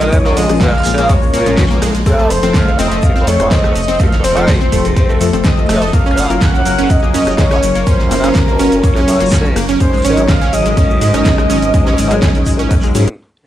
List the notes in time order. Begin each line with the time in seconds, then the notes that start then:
Already playing: C#3 F3 G#3 A#3 F4, impact
0.01 A#1 G#3, closed hi-hat, cabasa
0.12 F3 A#3 C#4 G#4 C#5 C#6, kick, closed hi-hat, cabasa, shaker
0.25 A#3, snare, cabasa
0.27 snare
0.36 A#1 G#3 D#5 D#6, open hi-hat, cabasa, shaker
0.49 A#1 F3 A#3 C#4 G#4, cross-stick, closed hi-hat, cabasa
0.61 A#3 F5 F6, kick, snare, closed hi-hat, cabasa, shaker
0.74 G#3, cabasa
0.85 A#1 F3 A#3 C#4 G#4, open hi-hat, cabasa, shaker
0.98 A#1 A#3, closed hi-hat, cabasa
1.09 G#3 C#5 C#6, kick, closed hi-hat, cabasa, shaker
1.22 F3 A#3 C#4 F4, cabasa
1.34 A#2 A#3, open hi-hat, cabasa, shaker
1.46 A#1 F3 G#3 A#3 C#4 A#4, closed hi-hat, cabasa
1.57 F3 A#3 C#4 G#4, kick, snare, closed hi-hat, cabasa, shaker
1.70 A#3, closed hi-hat, cabasa
1.82 A#1 G#3, cross-stick, open hi-hat, cabasa
1.95 A#1, snare, closed hi-hat, cabasa
2.06 C3 F3 A3 C4 A4 A5, kick, closed hi-hat, cabasa, shaker
2.19 A3, cabasa
2.30 F1 C5 C6, open hi-hat, cabasa, shaker
2.43 F1 F3 A3 C4 A4, closed hi-hat, cabasa
2.54 A3 F5 F6, kick, snare, closed hi-hat, cabasa, shaker
2.67 snare, cabasa
2.79 F1 F3 A3 C4 A4 D#5 D#6, open hi-hat, cabasa, shaker
2.91 F1 A3, closed hi-hat, cabasa
3.02 F5 F6, kick, closed hi-hat, cabasa, shaker
3.16 F3 A3 C4 F4, cabasa
3.27 F2 A3 C#5 C#6, open hi-hat, cabasa, shaker
3.40 F1 F3 A3 C4 C5, cross-stick, closed hi-hat, cabasa
3.51 F3 A3 C4 A4 D#5 D#6, kick, snare, closed hi-hat, cabasa, shaker
3.64 A3, cross-stick, cabasa
3.75 F1, open hi-hat, cabasa, shaker
3.88 F1 C4, closed hi-hat, cabasa
3.99 F3 A3 C4 A4 F5 F6, kick, closed hi-hat, cabasa, shaker
4.12 snare, closed hi-hat, cabasa
4.24 F1 C4 C5 C6, open hi-hat, cabasa, shaker
4.37 F1 F3 A3 C4 A4, cross-stick, closed hi-hat, cabasa
4.48 kick, snare, closed hi-hat, cabasa, shaker
4.61 C4, cabasa
4.72 F1 F3 A3 C4 A4, kick, open hi-hat, cabasa, shaker
4.85 F1, closed hi-hat, cabasa
4.96 C4, kick, closed hi-hat, cabasa
5.09 F3 A3 C4 F4, cabasa
5.20 F2 F3 A3 C4 A4, open hi-hat, cabasa, shaker
5.33 F1 F3 A3 C4 A4, closed hi-hat, cabasa
5.44 C4 D#5 D#6, kick, snare, closed hi-hat, cabasa, shaker
5.57 F3 A3 C4 A4, closed hi-hat, cabasa
5.69 F1 A3, cross-stick, open hi-hat, cabasa
5.81 F1 A4, snare, closed hi-hat, cabasa
5.93 C#3 F#3 A#3 C#4 F4 A#4 F5 F6, kick, closed hi-hat, cabasa, shaker
6.06 C#4, cabasa
6.17 F#1, open hi-hat, cabasa, shaker
6.30 F#1 F#3 A#3 C#4 F4 A#4, closed hi-hat, cabasa
6.41 C#4 F#5 F#6, kick, snare, closed hi-hat, cabasa, shaker
6.55 snare, cabasa
6.66 F#1 F#3 A#3 C#4 F4 A#4, open hi-hat, cabasa, shaker
6.78 F#1 C#4, closed hi-hat, cabasa
6.90 D#5 D#6, kick, closed hi-hat, cabasa, shaker
7.03 F#3 A#3 C#4 F4 G#4, cabasa
7.14 F#2 C#4, open hi-hat, cabasa, shaker
7.27 F#1 F#3 C#4 F4 C#5, cross-stick, closed hi-hat, cabasa
7.38 F#3 A#3 C#4 F4 A#4 C#5 C#6, kick, snare, closed hi-hat, cabasa, shaker
7.51 C#4, cross-stick, cabasa
7.63 F#1, open hi-hat, cabasa, shaker
7.75 F#1 A#3, closed hi-hat, cabasa
7.87 F#3 C#4 F4 A#4 C5 C6, kick, closed hi-hat, cabasa, shaker
7.99 snare, cabasa
8.11 F#1 A#3, open hi-hat, cabasa, shaker
8.24 F#1 F#3 C#4 F4 A#4, cross-stick, closed hi-hat, cabasa
8.35 A#4 A#5, kick, snare, closed hi-hat, cabasa, shaker
8.48 A#3, cabasa
8.59 F#1 F#3 C#4 F4 A#4, open hi-hat, cabasa, shaker
8.72 F#1, closed hi-hat, cabasa
8.84 A#3 C#5 C#6, kick, closed hi-hat, cabasa, shaker
8.96 F#3 C#4 F4 G#4, cabasa
9.08 F#2, open hi-hat, cabasa, shaker
9.20 F#1 F#3 A#3 C#4 F4 C#5, closed hi-hat, cabasa
9.32 F#3 C#4 F4 A#4, kick, snare, closed hi-hat, cabasa, shaker
9.45 closed hi-hat, cabasa
9.56 F#1 A#3, cross-stick, open hi-hat, cabasa
9.69 F#1 C#4, snare, closed hi-hat, cabasa
9.80 F#3 G#3 C#4 D#4 G#4 C5 C6, kick, closed hi-hat, cabasa, shaker
9.93 G#3, cabasa
10.04 G#1 C#4 C#5 C#6, open hi-hat, cabasa, shaker
10.17 G#1 F#3 C#4 D#4 G#4, closed hi-hat, cabasa
10.28 G#3 F5 F6, kick, snare, closed hi-hat, cabasa, shaker
10.41 C#4, snare, cabasa
10.53 G#1 F#3 C#4 D#4 G#4 D#5 D#6, open hi-hat, cabasa, shaker
10.66 G#1 G#3, closed hi-hat, cabasa
10.77 C#4, kick, closed hi-hat, cabasa, shaker
10.90 F#3 C#4 D#4 F#4, cabasa
11.01 G#2 G#3, open hi-hat, cabasa, shaker
11.14 G#1 F#3 C#4 D#4 A#4, cross-stick, closed hi-hat, cabasa
11.25 F#3 C#4 D#4 G#4, kick, snare, closed hi-hat, cabasa, shaker
11.38 G#3, cross-stick, cabasa
11.50 G#1 C#4, open hi-hat, cabasa, shaker
11.62 G#1, closed hi-hat, cabasa
11.74 F#3 G#3 C#4 D#4 G#4, kick, closed hi-hat, cabasa, shaker
11.86 C#4, snare, cabasa
11.97 G#1, open hi-hat, cabasa, shaker
12.11 G#1 F#3 G#3 C#4 D#4 G#4, cross-stick, closed hi-hat, cabasa
12.22 C#4, kick, snare, closed hi-hat, cabasa, shaker
12.35 closed hi-hat, cabasa
12.46 G#1 F#3 G#3 C#4 D#4 G#4, kick, open hi-hat, cabasa, shaker
12.59 G#1 C#4, closed hi-hat, cabasa
12.71 kick, closed hi-hat, cabasa, shaker
12.83 F#3 G#3 C#4 D#4 F#4, closed hi-hat, cabasa
12.95 G#2 F#3 C#4 D#4 G#4, snare, open hi-hat, cabasa, shaker
13.08 G#1 F#3 G#3 C#4 D#4 G#4, closed hi-hat